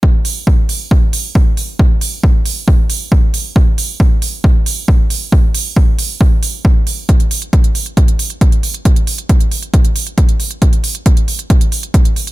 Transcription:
\new DrumStaff \with { instrumentName = "Drums" } \drummode { \time 4/4 \tempo 4 = 136 bd8 hho8 bd8 hho8 bd8 hho8 bd8 hho8 | bd8 hho8 bd8 hho8 bd8 hho8 bd8 hho8 | bd8 hho8 bd8 hho8 bd8 hho8 bd8 hho8 | bd8 hho8 bd8 hho8 bd8 hho8 bd8 hho8 |
<hh bd>16 hh16 hho16 hh16 <hh bd>16 hh16 hho16 hh16 <hh bd>16 hh16 hho16 hh16 <hh bd>16 hh16 hho16 hh16 | <hh bd>16 hh16 hho16 hh16 <hh bd>16 hh16 hho16 hh16 <hh bd>16 hh16 hho16 hh16 <hh bd>16 hh16 hho16 hh16 | <hh bd>16 hh16 hho16 hh16 <hh bd>16 hh16 hho16 hh16 <hh bd>16 hh16 hho16 hh16 <hh bd>16 hh16 hho16 hh16 | }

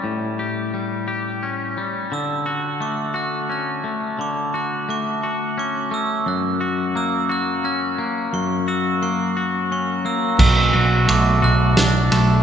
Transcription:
<<
  \new Staff \with { instrumentName = "Glockenspiel" } { \time 3/4 \key b \minor \tempo 4 = 87 r2. | e'''4 d'''8 fis'''8 fis'''4 | d'''8 fis'''8 d'''4 d'''8 e'''8 | fis'''4 e'''8 fis'''8 fis'''4 |
cis'''8 e'''8 cis'''4 cis'''8 e'''8 | e'''4 d'''8 fis'''8 fis'''4 | }
  \new Staff \with { instrumentName = "Clean electric guitar" } { \time 3/4 \key b \minor <a, g cis' g'>8 g'8 g8 g'8 cis'8 g8 | d8 fis'8 a8 fis'8 cis'8 a8 | d8 fis'8 a8 fis'8 cis'8 a8 | fis,8 fis'8 ais8 fis'8 cis'8 ais8 |
fis,8 fis'8 ais8 fis'8 cis'8 ais8 | b,8 fis'8 a8 fis'8 d'8 a8 | }
  \new Staff \with { instrumentName = "Picked electric bass" } { \clef bass \time 3/4 \key b \minor r2. | r2. | r2. | r2. |
r2. | b,,8 b,,8 b,,8 b,,8 b,,8 b,,8 | }
  \new DrumStaff \with { instrumentName = "Drums" } \drummode { \time 3/4 r4 r4 r4 | r4 r4 r4 | r4 r4 r4 | r4 r4 r4 |
r4 r4 r4 | <cymc bd>4 cymr4 <cymr sn>8 cymr8 | }
>>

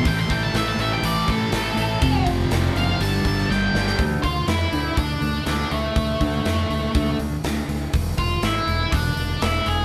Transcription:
<<
  \new Staff \with { instrumentName = "Lead electric guitar" } { \time 4/4 \key d \dorian \tempo 4 = 122 g''16 c'''16 g''16 a''16 e''16 a''16 e''16 g''16 d''8 a'4.~ | a'8 r4 f''8 a''4 g''4 | r8 <f' f''>8 <e' e''>4 <d' d''>4 <d' d''>8 <a a'>8~ | <a a'>2~ <a a'>8 r4. |
r8 <f' f''>8 <e' e''>4 <d' d''>4 <e' e''>8 <gis' gis''>8 | }
  \new Staff \with { instrumentName = "Clean electric guitar" } { \time 4/4 \key d \dorian r1 | r1 | <d a d'>8 <d a>8 <d a>8 <d a d'>8 <d a>8 <d a>8 <d a d'>8 <d a>8 | <d a>8 <d a d'>8 <d a>8 <d a>8 <d a d'>8 <d a>8 <d a>8 <d a>8 |
r1 | }
  \new Staff \with { instrumentName = "Distorted electric guitar" } { \clef bass \time 4/4 \key d \dorian <a, e a>8 <a, e a>8 <a, e a>8 <a, e a>8 <a, e a>8 <a, e a>8 <a, e a>8 <a, e a>8 | <f, c f>8 <f, c f>8 <f, c f>8 <f, c f>8 <g, d g>8 <g, d g>8 <g, d g>8 <g, d g>8 | r1 | r1 |
r1 | }
  \new Staff \with { instrumentName = "Fingered electric bass" } { \clef bass \time 4/4 \key d \dorian a,,8 a,,8 a,,8 a,,8 a,,8 a,8 a,,8 a,,8 | f,,8 f,,8 f,,8 fis,,8 g,,8 g,,8 g,,8 g,,8 | d,8 d,8 f,8 d,8 d,8 d,8 d,8 d,8 | d,8 d,8 f,8 d,8 d,8 d,8 d,8 d,8 |
e,,8 e,,8 gis,,8 e,,8 e,,8 e,,8 e,,8 e,,8 | }
  \new DrumStaff \with { instrumentName = "Drums" } \drummode { \time 4/4 <hho bd>8 <hho bd>8 <hho sn>8 <hho sn>8 hho8 <hho bd>8 <hho sn>8 hho8 | <hho bd>8 <hho bd>8 <hho sn>8 hho8 hho8 <hho bd>16 sn16 sn8 sn16 sn16 | <hho bd>8 <hho bd>8 <hho sn>8 hho8 <hho bd>8 hho8 <hho sn>8 hho8 | <hho bd>8 <hho bd>8 <hho sn>8 hho8 <hho bd>8 hho8 <hho sn>8 hho8 |
<hho bd>8 <hho bd>8 <hho sn>8 hho8 <hho bd>8 hho8 <hho sn>8 hho8 | }
>>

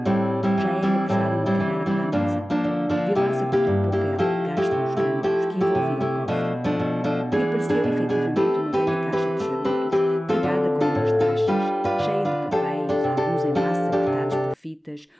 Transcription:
\new Staff \with { instrumentName = "Nylon-string guitar" } { \time 4/4 \key f \lydian \tempo 4 = 116 << { <g c' e'>8. <g c' e'>8. <g c' e'>8 <g c' e'>8. <g c' e'>8. <g c' e'>8 | <f bes d'>8 r16 <f bes d'>8. <f bes d'>8 <bes e' g'>8. <bes e' g'>8. <bes e' g'>8 | <a e' g'>8 r16 <a e' g'>8. <a e' g'>8 <a e' g'>8 r16 <a e' g'>8. <a e' g'>8 | <f a d'>8 r16 <f a d'>8. <f a d'>16 r16 <b d' gis'>8. <b d' gis'>8. <b d' gis'>16 r16 |
<c' g' b'>8 r16 <c' g' b'>8. <c' g' b'>4 <c' g' b'>8 <c' g' b'>8 r16 <c' f' a'>16~ | <c' f' a'>8. <c' f' a'>8. <c' f' a'>16 r16 <d' f' b'>8. <d' f' b'>8. <d' f' b'>8 | <d' g' a'>8. <d' g' a'>8 <d' g' a'>8. <d' g' a'>8. <d' g' a'>8. <d' g' a'>8 | } \\ { a,4 e4 a,4 e4 | g,4 d4 c4 g,4 | f4 c4 f4 c4 | b,4 b,4 e4 b,4 |
a4 e4 a4 e4 | d4 a,4 g4 d4 | f4 c4 f4 c4 | } >> }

